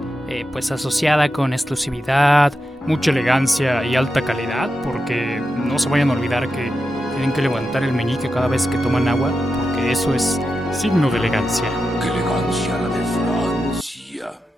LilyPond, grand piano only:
\new Staff \with { instrumentName = "Grand piano" } { \time 3/4 \key b \major \tempo 4 = 66 \tuplet 3/2 { b,,8 fis,8 b8 dis'8 fis'8 b'8 fis'8 dis'8 b8 } | \key fis \major fis,16 fis'16 ais16 b16 ais16 cis'16 fis'16 ais16 fis'16 cis'16 fis'16 ais16 | fis,16 eis'16 b16 cis'16 b16 cis'16 eis'16 b16 eis'16 cis'16 eis'16 b16 | fis,16 fis'16 ais16 b16 ais16 cis'16 fis'16 ais16 fis'16 cis'16 fis'16 ais16 |
ais,,16 fis'16 ais16 b16 ais16 cis'16 fis'16 ais16 fis'16 cis'16 fis'16 ais16 | }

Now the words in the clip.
eh, pues asociada con exclusividad, mucha elegancia y alta calidad, porque no se vayan a olvidar que tienen que levantar el meñique cada vez que toman agua, porque eso es signo de elegancia. ¡Qué elegancia la de Francia!